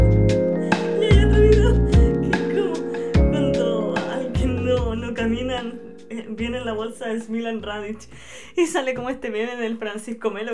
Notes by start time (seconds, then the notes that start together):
Already playing: G#1 F3 G#3 C4 D#4 G#4 C5
0.29 closed hi-hat, shaker
0.56 A#4
0.72 cross-stick, closed hi-hat
1.11 A#1 F3 A#3 C4 G#4, kick, shaker
1.15 C#4 G#4
1.52 closed hi-hat
1.92 C#2 F3 A#3 C4 C#4, kick, shaker
1.96 G#4 A#4
2.33 cross-stick, closed hi-hat
2.74 shaker
3.14 C#2 F3 G#3 C#4 D#4 C#5, kick, closed hi-hat
3.19 G#4
3.54 closed hi-hat, shaker
3.81 C5
3.96 cross-stick, closed hi-hat
4.35 F#1 F#3 A#3 C#4 A#4, kick, shaker
4.40 F4 G#4
4.77 kick, closed hi-hat
5.17 F#1 F#3 A#3 C#4 F4 A#4, shaker
5.22 G#4
5.58 cross-stick, closed hi-hat
5.98 shaker
6.38 G#1 F3 G#3 C4 D#4 C5, kick, closed hi-hat
6.44 G#4
6.78 shaker
7.05 A#4
7.20 cross-stick, closed hi-hat
7.59 A#1 F3 A#3 C4 C#4 G#4, kick, shaker
7.64 G#4
8.01 closed hi-hat
8.24 cross-stick
8.40 C#2 F3 A#3 C4 C#4, closed hi-hat, shaker
8.44 G#4 A#4
8.82 cross-stick, closed hi-hat
9.23 shaker